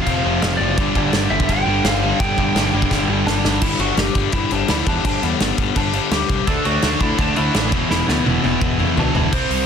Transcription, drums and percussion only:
0.07 kick loud
0.07 crash medium
0.42 snare loud
0.42 crash medium
0.78 kick loud
0.78 crash medium
0.95 kick medium
1.13 snare loud
1.13 crash medium
1.40 kick medium
1.49 kick medium
1.49 crash medium
1.85 snare loud
1.85 crash medium
2.20 kick loud
2.20 crash medium
2.38 kick medium
2.56 snare loud
2.56 crash medium
2.82 kick medium
2.91 kick loud
2.91 snare medium
3.27 snare loud
3.45 snare loud
3.62 kick loud
3.62 crash loud
3.62 crash medium
3.79 crash medium
3.97 snare loud
3.97 crash medium
4.15 kick medium
4.15 crash medium
4.32 kick loud
4.32 crash medium
4.51 crash medium
4.68 snare loud
4.68 crash medium
4.86 kick medium
4.86 crash medium
5.05 kick loud
5.05 crash medium
5.23 crash medium
5.40 snare loud
5.40 crash medium
5.58 kick medium
5.58 crash medium
5.76 kick loud
5.76 crash medium
5.93 crash medium
6.11 snare loud
6.11 crash medium
6.29 kick medium
6.29 crash medium
6.47 kick loud
6.47 crash medium
6.65 crash medium
6.82 snare loud
6.82 crash medium
7.00 kick medium
7.00 crash medium
7.18 kick loud
7.18 crash medium
7.36 crash medium
7.54 snare loud
7.54 crash medium
7.72 kick loud
7.72 crash medium
7.91 snare medium
8.08 snare medium
8.26 high tom medium
8.44 high tom medium
8.61 kick loud
8.61 mid tom medium
8.80 mid tom medium
8.97 floor tom loud
9.15 floor tom loud
9.33 kick medium
9.33 crash loud
9.51 open hi-hat medium

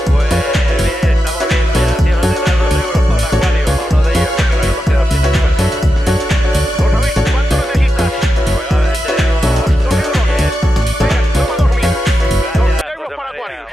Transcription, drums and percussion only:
0.07 kick loud
0.07 tambourine medium
0.20 closed hi-hat soft
0.31 open hi-hat loud
0.31 tambourine medium
0.54 kick loud
0.54 snare loud
0.54 clap loud
0.54 tambourine medium
0.68 closed hi-hat soft
0.78 clap soft
0.78 open hi-hat loud
0.78 tambourine medium
1.03 kick loud
1.03 tambourine medium
1.16 snare medium
1.27 open hi-hat loud
1.27 tambourine medium
1.40 closed hi-hat soft
1.50 kick loud
1.50 snare loud
1.50 clap loud
1.50 tambourine medium
1.75 snare soft
1.75 open hi-hat loud
1.75 tambourine medium
1.88 closed hi-hat soft
1.99 kick loud
1.99 tambourine medium
2.12 snare medium
2.23 open hi-hat loud
2.23 tambourine medium
2.36 closed hi-hat soft
2.46 kick loud
2.46 snare loud
2.46 clap loud
2.46 tambourine medium
2.71 open hi-hat loud
2.71 tambourine medium
2.84 snare soft
2.95 kick loud
2.95 tambourine medium
3.19 open hi-hat loud
3.19 tambourine medium
3.32 closed hi-hat soft
3.42 kick loud
3.42 snare loud
3.42 clap loud
3.42 tambourine medium
3.67 snare soft
3.67 open hi-hat loud
3.67 tambourine medium
3.80 snare medium
3.91 kick loud
3.91 tambourine medium
4.04 closed hi-hat soft
4.15 open hi-hat loud
4.15 tambourine medium
4.38 kick loud
4.38 snare loud
4.38 clap loud
4.38 tambourine medium
4.52 closed hi-hat soft
4.62 clap soft
4.62 open hi-hat loud
4.62 tambourine medium
4.87 kick loud
4.87 tambourine medium
5.11 open hi-hat loud
5.11 tambourine medium
5.24 closed hi-hat soft
5.34 kick loud
5.34 snare loud
5.34 clap loud
5.34 tambourine medium
5.59 snare soft
5.59 open hi-hat loud
5.59 tambourine medium
5.72 closed hi-hat soft
5.83 kick loud
5.83 tambourine medium
5.96 snare medium
6.07 open hi-hat loud
6.07 tambourine medium
6.20 closed hi-hat soft
6.30 kick loud
6.30 snare loud
6.30 clap loud
6.30 tambourine medium
6.55 open hi-hat loud
6.55 tambourine medium
6.68 snare soft
6.79 kick loud
6.79 tambourine medium
7.03 open hi-hat loud
7.03 tambourine medium
7.16 closed hi-hat soft
7.26 kick loud
7.26 snare loud
7.26 clap loud
7.26 tambourine medium
7.51 snare soft
7.51 open hi-hat loud
7.51 tambourine medium
7.64 snare medium
7.75 kick loud
7.75 tambourine medium
7.88 closed hi-hat soft
7.99 open hi-hat loud
7.99 tambourine medium
8.22 kick loud
8.22 snare loud
8.22 clap loud
8.22 tambourine medium
8.36 closed hi-hat soft
8.46 clap soft
8.46 open hi-hat loud
8.46 tambourine medium
8.71 kick loud
8.71 tambourine medium
8.84 snare soft
8.95 open hi-hat loud
8.95 tambourine medium
9.08 closed hi-hat soft
9.18 kick loud
9.18 snare loud
9.18 clap loud
9.18 tambourine medium
9.43 snare soft
9.43 open hi-hat loud
9.43 tambourine medium
9.56 closed hi-hat soft
9.67 kick loud
9.67 tambourine medium
9.80 snare medium
9.91 open hi-hat loud
9.91 tambourine medium
10.04 closed hi-hat soft
10.14 kick loud
10.14 snare loud
10.14 clap loud
10.14 tambourine loud
10.39 snare loud
10.39 open hi-hat loud
10.39 tambourine medium
10.52 closed hi-hat soft
10.63 kick loud
10.63 tambourine medium
10.76 snare loud
10.76 tambourine medium
10.87 closed hi-hat soft
10.87 open hi-hat loud
11.00 tambourine medium
11.10 kick loud
11.10 snare loud
11.10 clap loud
11.10 tambourine medium
11.24 closed hi-hat soft
11.35 open hi-hat loud
11.35 tambourine medium
11.48 snare medium
11.59 kick loud
11.59 tambourine medium
11.72 closed hi-hat soft
11.83 open hi-hat loud
11.83 tambourine medium
12.06 kick loud
12.06 snare loud
12.06 clap loud
12.06 open hi-hat medium
12.06 tambourine medium
12.20 closed hi-hat soft
12.31 open hi-hat loud
12.31 tambourine medium
12.55 kick loud
12.55 tambourine medium

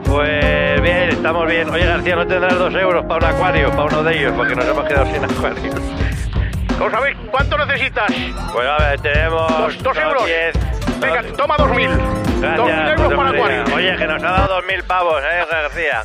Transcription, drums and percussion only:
0.07 kick loud
0.07 shaker medium
0.42 kick loud
0.42 closed hi-hat medium
0.78 kick loud
1.12 snare loud
1.12 clap loud
1.12 closed hi-hat medium
1.81 kick medium
1.81 closed hi-hat medium
2.51 snare loud
2.51 clap loud
2.51 closed hi-hat medium
3.21 kick loud
3.21 closed hi-hat medium
3.57 kick loud
3.91 snare loud
3.91 clap loud
3.91 closed hi-hat medium
4.61 closed hi-hat medium
4.97 kick loud
5.30 snare loud
5.30 clap loud
5.30 closed hi-hat medium
6.00 kick loud
6.00 closed hi-hat medium
6.36 kick medium
6.70 snare loud
6.70 clap loud
6.70 closed hi-hat medium
7.40 kick medium
7.40 closed hi-hat medium
8.09 snare loud
8.09 clap loud
8.09 closed hi-hat medium
8.79 kick loud
8.79 closed hi-hat medium
9.14 kick loud
9.14 closed hi-hat medium
9.49 snare loud
9.49 clap loud
9.49 closed hi-hat medium
10.19 closed hi-hat medium
10.54 kick loud
10.54 closed hi-hat medium
10.88 snare loud
10.88 clap loud
10.88 closed hi-hat medium
11.58 kick loud
11.58 closed hi-hat medium
11.94 kick loud
12.28 snare loud
12.28 clap loud
12.28 closed hi-hat medium
12.98 kick medium
12.98 closed hi-hat medium
13.67 snare loud
13.67 clap loud
13.67 closed hi-hat medium
14.37 kick loud
14.37 closed hi-hat medium

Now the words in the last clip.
Pues bien, estamos bien. Oye García, ¿no tendrás dos euros para un acuario, para uno de ellos? Porque nos hemos quedado sin acuarios. ¿Cómo sabéis cuánto necesitas? Pues a ver, tenemos... Dos, euros. diez, Venga, dos- toma dos mil. Gracias, dos mil euros José para acuarios. Oye, que nos ha dado dos mil pavos, ¿eh, García?